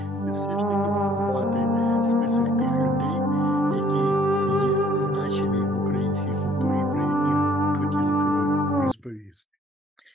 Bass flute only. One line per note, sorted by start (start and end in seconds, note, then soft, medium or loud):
0.14 0.60 G3 medium
0.60 0.72 G#3 medium
0.72 0.86 G3 medium
0.86 0.98 G#3 medium
0.98 1.44 G3 medium
1.43 2.63 A#3 medium
2.61 3.27 C4 medium
3.26 3.73 D4 medium
3.71 5.64 G4 medium
6.57 6.95 C4 medium
6.93 7.90 D4 medium
7.90 8.72 D4 medium
8.70 8.92 C4 medium